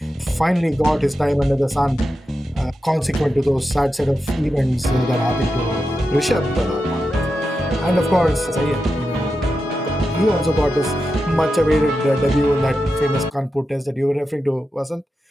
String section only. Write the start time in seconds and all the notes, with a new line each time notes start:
4.85 G#4 G#5
6.28 F#4 F#5
7.14 E4 E5
8.56 D#4 D#5
9.42 G#4 G#5
11.71 A4 A5
12.87 C#5 C#6